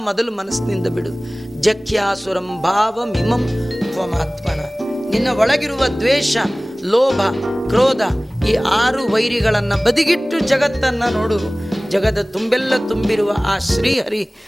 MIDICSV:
0, 0, Header, 1, 6, 480
1, 0, Start_track
1, 0, Key_signature, -2, "major"
1, 0, Tempo, 659341
1, 371, Time_signature, 4, 2, 24, 8
1, 10151, End_track
2, 0, Start_track
2, 0, Title_t, "Vibraphone"
2, 0, Program_c, 0, 11
2, 2308, Note_on_c, 0, 69, 91
2, 2699, Note_on_c, 0, 70, 89
2, 2704, Note_off_c, 0, 69, 0
2, 3028, Note_off_c, 0, 70, 0
2, 3028, Note_on_c, 0, 74, 98
2, 3209, Note_off_c, 0, 74, 0
2, 3229, Note_on_c, 0, 73, 75
2, 3258, Note_off_c, 0, 73, 0
2, 3271, Note_on_c, 0, 74, 105
2, 3712, Note_off_c, 0, 74, 0
2, 3746, Note_on_c, 0, 72, 92
2, 3962, Note_off_c, 0, 72, 0
2, 3983, Note_on_c, 0, 70, 82
2, 4223, Note_on_c, 0, 67, 74
2, 4224, Note_off_c, 0, 70, 0
2, 5628, Note_off_c, 0, 67, 0
2, 6145, Note_on_c, 0, 69, 86
2, 6503, Note_off_c, 0, 69, 0
2, 6541, Note_on_c, 0, 70, 93
2, 6866, Note_on_c, 0, 74, 93
2, 6869, Note_off_c, 0, 70, 0
2, 7097, Note_off_c, 0, 74, 0
2, 7106, Note_on_c, 0, 74, 109
2, 7589, Note_on_c, 0, 72, 86
2, 7593, Note_off_c, 0, 74, 0
2, 7804, Note_off_c, 0, 72, 0
2, 7824, Note_on_c, 0, 70, 88
2, 8064, Note_off_c, 0, 70, 0
2, 8068, Note_on_c, 0, 66, 77
2, 9470, Note_off_c, 0, 66, 0
2, 9979, Note_on_c, 0, 70, 80
2, 10151, Note_off_c, 0, 70, 0
2, 10151, End_track
3, 0, Start_track
3, 0, Title_t, "Tine electric piano"
3, 0, Program_c, 1, 4
3, 357, Note_on_c, 1, 58, 65
3, 363, Note_on_c, 1, 60, 58
3, 367, Note_on_c, 1, 62, 61
3, 372, Note_on_c, 1, 65, 60
3, 378, Note_on_c, 1, 69, 72
3, 1812, Note_on_c, 1, 79, 60
3, 1956, Note_off_c, 1, 79, 0
3, 1962, Note_on_c, 1, 77, 63
3, 2015, Note_off_c, 1, 58, 0
3, 2018, Note_off_c, 1, 60, 0
3, 2020, Note_off_c, 1, 62, 0
3, 2022, Note_off_c, 1, 65, 0
3, 2025, Note_off_c, 1, 69, 0
3, 2191, Note_off_c, 1, 77, 0
3, 2204, Note_on_c, 1, 74, 55
3, 2287, Note_on_c, 1, 58, 69
3, 2291, Note_on_c, 1, 60, 66
3, 2293, Note_on_c, 1, 62, 65
3, 2295, Note_on_c, 1, 65, 67
3, 2298, Note_on_c, 1, 72, 72
3, 2432, Note_off_c, 1, 74, 0
3, 3010, Note_off_c, 1, 58, 0
3, 3012, Note_off_c, 1, 60, 0
3, 3012, Note_off_c, 1, 62, 0
3, 3013, Note_off_c, 1, 65, 0
3, 3015, Note_off_c, 1, 72, 0
3, 3487, Note_on_c, 1, 58, 65
3, 3490, Note_on_c, 1, 60, 63
3, 3491, Note_on_c, 1, 61, 50
3, 3494, Note_on_c, 1, 65, 65
3, 3498, Note_on_c, 1, 67, 71
3, 3538, Note_on_c, 1, 62, 61
3, 3551, Note_off_c, 1, 61, 0
3, 4046, Note_off_c, 1, 58, 0
3, 4047, Note_off_c, 1, 60, 0
3, 4049, Note_off_c, 1, 65, 0
3, 4051, Note_off_c, 1, 67, 0
3, 4071, Note_off_c, 1, 62, 0
3, 4206, Note_on_c, 1, 60, 73
3, 4210, Note_on_c, 1, 62, 61
3, 4211, Note_on_c, 1, 64, 66
3, 4215, Note_on_c, 1, 65, 63
3, 4217, Note_on_c, 1, 69, 75
3, 4929, Note_off_c, 1, 60, 0
3, 4931, Note_off_c, 1, 62, 0
3, 4931, Note_off_c, 1, 64, 0
3, 4934, Note_off_c, 1, 65, 0
3, 4935, Note_off_c, 1, 69, 0
3, 5166, Note_on_c, 1, 59, 83
3, 5167, Note_on_c, 1, 63, 78
3, 5170, Note_on_c, 1, 65, 77
3, 5174, Note_on_c, 1, 67, 75
3, 5175, Note_on_c, 1, 70, 96
3, 5373, Note_off_c, 1, 59, 0
3, 5374, Note_off_c, 1, 63, 0
3, 5376, Note_off_c, 1, 65, 0
3, 5377, Note_off_c, 1, 67, 0
3, 5378, Note_off_c, 1, 70, 0
3, 5403, Note_on_c, 1, 59, 78
3, 5406, Note_on_c, 1, 63, 75
3, 5410, Note_on_c, 1, 65, 76
3, 5412, Note_on_c, 1, 67, 74
3, 5414, Note_on_c, 1, 70, 90
3, 5964, Note_off_c, 1, 59, 0
3, 5965, Note_off_c, 1, 63, 0
3, 5967, Note_off_c, 1, 65, 0
3, 5968, Note_off_c, 1, 67, 0
3, 5969, Note_off_c, 1, 70, 0
3, 6124, Note_on_c, 1, 58, 70
3, 6126, Note_on_c, 1, 62, 65
3, 6130, Note_on_c, 1, 63, 62
3, 6133, Note_on_c, 1, 67, 69
3, 6134, Note_on_c, 1, 72, 79
3, 6848, Note_off_c, 1, 58, 0
3, 6849, Note_off_c, 1, 62, 0
3, 6851, Note_off_c, 1, 63, 0
3, 6852, Note_off_c, 1, 67, 0
3, 6853, Note_off_c, 1, 72, 0
3, 7322, Note_on_c, 1, 58, 66
3, 7326, Note_on_c, 1, 62, 68
3, 7328, Note_on_c, 1, 63, 66
3, 7332, Note_on_c, 1, 67, 60
3, 7333, Note_on_c, 1, 72, 76
3, 7883, Note_off_c, 1, 58, 0
3, 7885, Note_off_c, 1, 62, 0
3, 7886, Note_off_c, 1, 63, 0
3, 7888, Note_off_c, 1, 67, 0
3, 7889, Note_off_c, 1, 72, 0
3, 8045, Note_on_c, 1, 56, 68
3, 8047, Note_on_c, 1, 62, 66
3, 8049, Note_on_c, 1, 64, 65
3, 8053, Note_on_c, 1, 66, 65
3, 8055, Note_on_c, 1, 71, 75
3, 8769, Note_off_c, 1, 56, 0
3, 8769, Note_off_c, 1, 62, 0
3, 8771, Note_off_c, 1, 64, 0
3, 8772, Note_off_c, 1, 66, 0
3, 8773, Note_off_c, 1, 71, 0
3, 9245, Note_on_c, 1, 56, 74
3, 9249, Note_on_c, 1, 62, 78
3, 9251, Note_on_c, 1, 64, 72
3, 9254, Note_on_c, 1, 66, 74
3, 9255, Note_on_c, 1, 70, 82
3, 9805, Note_off_c, 1, 56, 0
3, 9807, Note_off_c, 1, 62, 0
3, 9808, Note_off_c, 1, 64, 0
3, 9809, Note_off_c, 1, 66, 0
3, 9810, Note_off_c, 1, 70, 0
3, 9963, Note_on_c, 1, 56, 71
3, 9967, Note_on_c, 1, 61, 61
3, 9971, Note_on_c, 1, 65, 65
3, 9972, Note_on_c, 1, 66, 66
3, 9975, Note_on_c, 1, 70, 78
3, 10151, Note_off_c, 1, 56, 0
3, 10151, Note_off_c, 1, 61, 0
3, 10151, Note_off_c, 1, 65, 0
3, 10151, Note_off_c, 1, 66, 0
3, 10151, Note_off_c, 1, 70, 0
3, 10151, End_track
4, 0, Start_track
4, 0, Title_t, "Upright bass"
4, 0, Program_c, 2, 32
4, 373, Note_on_c, 2, 34, 70
4, 2263, Note_off_c, 2, 34, 0
4, 2294, Note_on_c, 2, 34, 101
4, 2633, Note_off_c, 2, 34, 0
4, 3011, Note_on_c, 2, 33, 82
4, 3219, Note_off_c, 2, 33, 0
4, 3737, Note_on_c, 2, 36, 85
4, 3942, Note_off_c, 2, 36, 0
4, 3975, Note_on_c, 2, 36, 79
4, 4181, Note_off_c, 2, 36, 0
4, 4215, Note_on_c, 2, 38, 88
4, 4630, Note_off_c, 2, 38, 0
4, 5172, Note_on_c, 2, 31, 89
4, 5512, Note_off_c, 2, 31, 0
4, 5565, Note_on_c, 2, 35, 81
4, 5640, Note_off_c, 2, 35, 0
4, 6045, Note_on_c, 2, 34, 85
4, 6130, Note_off_c, 2, 34, 0
4, 6130, Note_on_c, 2, 36, 100
4, 6471, Note_off_c, 2, 36, 0
4, 6847, Note_on_c, 2, 34, 74
4, 7057, Note_off_c, 2, 34, 0
4, 7574, Note_on_c, 2, 38, 89
4, 7781, Note_off_c, 2, 38, 0
4, 7815, Note_on_c, 2, 38, 82
4, 8021, Note_off_c, 2, 38, 0
4, 8056, Note_on_c, 2, 40, 94
4, 8470, Note_off_c, 2, 40, 0
4, 9409, Note_on_c, 2, 35, 76
4, 9482, Note_off_c, 2, 35, 0
4, 9886, Note_on_c, 2, 40, 84
4, 9960, Note_off_c, 2, 40, 0
4, 9972, Note_on_c, 2, 42, 98
4, 10151, Note_off_c, 2, 42, 0
4, 10151, End_track
5, 0, Start_track
5, 0, Title_t, "Muted upright bass strokes"
5, 2931, Note_on_c, 9, 29, 44
5, 3004, Note_off_c, 9, 29, 0
5, 6766, Note_on_c, 9, 29, 44
5, 6838, Note_off_c, 9, 29, 0
5, 10151, End_track
6, 0, Start_track
6, 0, Title_t, "Drums"
6, 2291, Note_on_c, 9, 36, 102
6, 2291, Note_on_c, 9, 42, 82
6, 2363, Note_off_c, 9, 42, 0
6, 2364, Note_off_c, 9, 36, 0
6, 2452, Note_on_c, 9, 38, 34
6, 2525, Note_off_c, 9, 38, 0
6, 2529, Note_on_c, 9, 42, 51
6, 2529, Note_on_c, 9, 82, 48
6, 2602, Note_off_c, 9, 42, 0
6, 2602, Note_off_c, 9, 82, 0
6, 2774, Note_on_c, 9, 42, 51
6, 2776, Note_on_c, 9, 38, 93
6, 2846, Note_off_c, 9, 42, 0
6, 2849, Note_off_c, 9, 38, 0
6, 3009, Note_on_c, 9, 36, 92
6, 3014, Note_on_c, 9, 82, 58
6, 3082, Note_off_c, 9, 36, 0
6, 3087, Note_off_c, 9, 82, 0
6, 3249, Note_on_c, 9, 42, 89
6, 3257, Note_on_c, 9, 36, 89
6, 3322, Note_off_c, 9, 42, 0
6, 3330, Note_off_c, 9, 36, 0
6, 3485, Note_on_c, 9, 82, 49
6, 3558, Note_off_c, 9, 82, 0
6, 3730, Note_on_c, 9, 42, 81
6, 3739, Note_on_c, 9, 38, 112
6, 3802, Note_off_c, 9, 42, 0
6, 3812, Note_off_c, 9, 38, 0
6, 3977, Note_on_c, 9, 82, 57
6, 4050, Note_off_c, 9, 82, 0
6, 4209, Note_on_c, 9, 42, 86
6, 4282, Note_off_c, 9, 42, 0
6, 4446, Note_on_c, 9, 82, 52
6, 4519, Note_off_c, 9, 82, 0
6, 4689, Note_on_c, 9, 42, 53
6, 4691, Note_on_c, 9, 38, 100
6, 4762, Note_off_c, 9, 42, 0
6, 4764, Note_off_c, 9, 38, 0
6, 4932, Note_on_c, 9, 82, 62
6, 5005, Note_off_c, 9, 82, 0
6, 5165, Note_on_c, 9, 42, 85
6, 5238, Note_off_c, 9, 42, 0
6, 5326, Note_on_c, 9, 38, 34
6, 5399, Note_off_c, 9, 38, 0
6, 5401, Note_on_c, 9, 82, 47
6, 5473, Note_off_c, 9, 82, 0
6, 5645, Note_on_c, 9, 42, 78
6, 5655, Note_on_c, 9, 38, 121
6, 5718, Note_off_c, 9, 42, 0
6, 5728, Note_off_c, 9, 38, 0
6, 5895, Note_on_c, 9, 82, 56
6, 5896, Note_on_c, 9, 36, 83
6, 5967, Note_off_c, 9, 82, 0
6, 5969, Note_off_c, 9, 36, 0
6, 6128, Note_on_c, 9, 36, 108
6, 6128, Note_on_c, 9, 42, 74
6, 6201, Note_off_c, 9, 36, 0
6, 6201, Note_off_c, 9, 42, 0
6, 6364, Note_on_c, 9, 82, 47
6, 6437, Note_off_c, 9, 82, 0
6, 6610, Note_on_c, 9, 42, 54
6, 6612, Note_on_c, 9, 38, 99
6, 6683, Note_off_c, 9, 42, 0
6, 6685, Note_off_c, 9, 38, 0
6, 6845, Note_on_c, 9, 36, 90
6, 6851, Note_on_c, 9, 82, 61
6, 6918, Note_off_c, 9, 36, 0
6, 6924, Note_off_c, 9, 82, 0
6, 7085, Note_on_c, 9, 42, 92
6, 7093, Note_on_c, 9, 36, 86
6, 7157, Note_off_c, 9, 42, 0
6, 7166, Note_off_c, 9, 36, 0
6, 7322, Note_on_c, 9, 82, 52
6, 7395, Note_off_c, 9, 82, 0
6, 7566, Note_on_c, 9, 42, 77
6, 7575, Note_on_c, 9, 38, 115
6, 7638, Note_off_c, 9, 42, 0
6, 7648, Note_off_c, 9, 38, 0
6, 7814, Note_on_c, 9, 82, 58
6, 7887, Note_off_c, 9, 82, 0
6, 8048, Note_on_c, 9, 42, 80
6, 8121, Note_off_c, 9, 42, 0
6, 8286, Note_on_c, 9, 42, 49
6, 8286, Note_on_c, 9, 82, 50
6, 8359, Note_off_c, 9, 42, 0
6, 8359, Note_off_c, 9, 82, 0
6, 8530, Note_on_c, 9, 42, 61
6, 8533, Note_on_c, 9, 38, 94
6, 8603, Note_off_c, 9, 42, 0
6, 8606, Note_off_c, 9, 38, 0
6, 8767, Note_on_c, 9, 36, 93
6, 8773, Note_on_c, 9, 82, 62
6, 8840, Note_off_c, 9, 36, 0
6, 8845, Note_off_c, 9, 82, 0
6, 9007, Note_on_c, 9, 42, 89
6, 9080, Note_off_c, 9, 42, 0
6, 9168, Note_on_c, 9, 38, 35
6, 9241, Note_off_c, 9, 38, 0
6, 9244, Note_on_c, 9, 42, 49
6, 9244, Note_on_c, 9, 82, 49
6, 9316, Note_off_c, 9, 42, 0
6, 9316, Note_off_c, 9, 82, 0
6, 9489, Note_on_c, 9, 42, 80
6, 9498, Note_on_c, 9, 38, 113
6, 9562, Note_off_c, 9, 42, 0
6, 9571, Note_off_c, 9, 38, 0
6, 9736, Note_on_c, 9, 82, 53
6, 9737, Note_on_c, 9, 36, 83
6, 9809, Note_off_c, 9, 82, 0
6, 9810, Note_off_c, 9, 36, 0
6, 9969, Note_on_c, 9, 36, 104
6, 9970, Note_on_c, 9, 42, 82
6, 10042, Note_off_c, 9, 36, 0
6, 10043, Note_off_c, 9, 42, 0
6, 10151, End_track
0, 0, End_of_file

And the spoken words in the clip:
ಮೊದಲು ಮನಸ್ಸಿನಿಂದ ಬಿಡು. ಜಖ್ಯಾಸುರಂ ಭಾವಮಿಮಂ ತ್ವಮಾತ್ಮನ ನಿನ್ನ ಒಳಗಿರುವ ದ್ವೇಷ, ಲೋಭ, ಕ್ರೋಧ ಈ ಆರು ವೈರಿಗಳನ್ನು ಬದಿಗಿಟ್ಟು ಜಗತ್ತನ್ನು ನೋಡು. ಜಗದ ತುಂಬೆಲ್ಲ ತುಂಬಿರುವ ಆ ಶ್ರೀಹರಿ